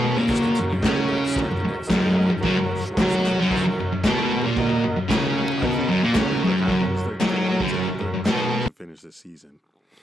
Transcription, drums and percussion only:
0.29 kick loud
0.29 crash medium
0.82 kick loud
0.82 snare loud
0.82 clap loud
0.82 crash medium
1.36 kick loud
1.36 crash medium
1.89 kick loud
1.89 snare loud
1.89 clap loud
1.89 crash medium
2.42 kick loud
2.42 crash medium
2.97 kick loud
2.97 snare loud
2.97 clap loud
2.97 crash medium
3.26 clap medium
3.51 kick loud
3.51 crash medium
4.03 kick loud
4.03 snare loud
4.03 clap loud
4.03 crash medium
4.57 kick loud
4.57 crash medium
5.09 kick loud
5.09 snare loud
5.09 clap loud
5.09 crash medium
5.62 kick loud
5.62 crash medium
6.15 kick loud
6.15 snare loud
6.15 clap loud
6.15 crash medium
6.68 kick loud
6.68 crash medium
7.20 snare loud
7.20 clap loud
7.20 crash medium
7.60 kick loud
7.74 crash medium
8.25 snare loud
8.25 clap loud
8.25 crash medium

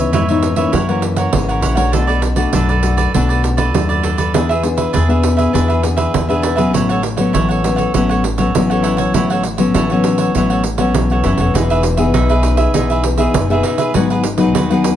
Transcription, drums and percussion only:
0.13 pandeiro medium
0.28 pandeiro soft
0.43 pandeiro medium
0.56 pandeiro medium
0.73 pandeiro medium
0.89 pandeiro soft
1.02 pandeiro medium
1.16 pandeiro medium
1.33 pandeiro medium
1.49 pandeiro soft
1.62 pandeiro medium
1.77 pandeiro medium
1.93 pandeiro medium
2.09 pandeiro soft
2.22 pandeiro medium
2.36 pandeiro medium
2.53 pandeiro medium
2.69 pandeiro soft
2.83 pandeiro medium
2.98 pandeiro medium
3.14 pandeiro medium
3.30 pandeiro soft
3.44 pandeiro medium
3.58 pandeiro medium
3.74 pandeiro medium
3.90 pandeiro soft
4.03 pandeiro medium
4.18 pandeiro medium
4.34 pandeiro medium
4.51 pandeiro soft
4.63 pandeiro medium
4.78 pandeiro medium
4.94 pandeiro medium
5.10 pandeiro soft
5.23 pandeiro medium
5.39 pandeiro soft
5.55 pandeiro medium
5.70 pandeiro soft
5.83 pandeiro medium
5.97 pandeiro medium
6.14 pandeiro medium
6.30 pandeiro soft
6.43 pandeiro medium
6.58 pandeiro medium
6.74 pandeiro medium
6.90 pandeiro soft
7.03 pandeiro medium
7.17 pandeiro medium
7.35 pandeiro medium
7.51 pandeiro soft
7.64 pandeiro medium
7.78 pandeiro medium
7.94 pandeiro medium
8.11 pandeiro soft
8.24 pandeiro medium
8.38 pandeiro medium
8.55 pandeiro medium
8.71 pandeiro soft
8.84 pandeiro medium
8.98 pandeiro medium
9.14 pandeiro medium
9.30 pandeiro soft
9.43 pandeiro medium
9.58 pandeiro medium
9.74 pandeiro medium
9.90 pandeiro soft
10.04 pandeiro medium
10.18 pandeiro medium
10.35 pandeiro medium
10.50 pandeiro soft
10.64 pandeiro medium
10.78 pandeiro medium
10.94 pandeiro medium
11.10 pandeiro soft
11.24 pandeiro medium
11.37 pandeiro soft
11.55 pandeiro medium
11.70 pandeiro soft
11.83 pandeiro medium
11.97 pandeiro medium
12.14 pandeiro medium
12.29 pandeiro soft
12.43 pandeiro medium
12.57 pandeiro medium
12.74 pandeiro medium
12.90 pandeiro soft
13.04 pandeiro medium
13.18 pandeiro medium
13.34 pandeiro loud
13.50 pandeiro soft
13.63 pandeiro medium
13.78 pandeiro medium
13.94 pandeiro medium
14.10 pandeiro soft
14.24 pandeiro medium
14.38 pandeiro medium
14.55 pandeiro medium
14.71 pandeiro soft
14.84 pandeiro medium

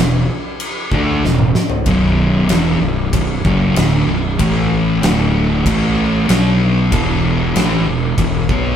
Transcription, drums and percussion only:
0.60 crash medium
0.92 kick loud
1.25 snare medium
1.38 mid tom medium
1.55 snare medium
1.70 floor tom medium
1.86 kick loud
1.86 crash medium
2.49 snare loud
2.49 crash medium
3.13 kick loud
3.13 crash medium
3.45 kick loud
3.76 snare loud
3.76 crash medium
4.39 kick loud
4.39 crash medium
5.03 snare loud
5.03 crash medium
5.66 kick loud
5.66 crash medium
6.29 snare loud
6.29 crash medium
6.92 kick loud
6.92 crash medium
7.56 snare loud
7.56 crash medium
8.18 kick loud
8.18 crash medium
8.49 kick loud

